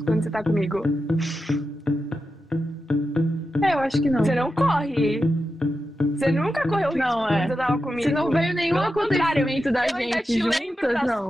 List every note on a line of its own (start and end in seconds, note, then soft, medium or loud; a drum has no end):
0.08 0.28 E3 medium
0.46 0.67 E3 medium
0.85 1.06 D3 medium
1.10 1.31 E3 medium
1.49 1.70 D3 medium
1.87 2.08 D3 medium
2.12 muted clean electric guitar stroke medium
2.52 2.73 E3 medium
2.90 3.11 D3 medium
3.16 3.37 E3 medium
3.55 3.76 D3 medium
3.94 4.15 D3 medium
4.19 4.40 E3 medium
4.58 4.79 E3 medium
4.97 5.18 D3 medium
5.22 5.43 E3 medium
5.62 5.83 D3 medium
6.00 6.21 D3 medium
6.27 6.47 E3 medium
6.65 6.86 E3 medium
7.30 7.51 E3 medium
7.69 7.90 D3 medium
8.07 8.28 D3 medium
8.33 8.54 E3 medium
8.71 8.93 E3 medium
9.10 9.31 D3 medium
9.36 9.52 D3 medium